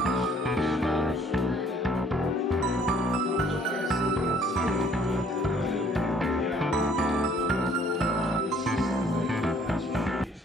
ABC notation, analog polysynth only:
X:1
M:4/4
L:1/8
Q:"Swing 16ths" 1/4=117
K:Bphr
V:1 name="Analog polysynth"
[C^DFA]8 | [K:Em] [B,DFG]8- | [B,DFG]8 | [CE=FA]6- [CEFA] [B,CEG]- |
[B,CEG]8 |]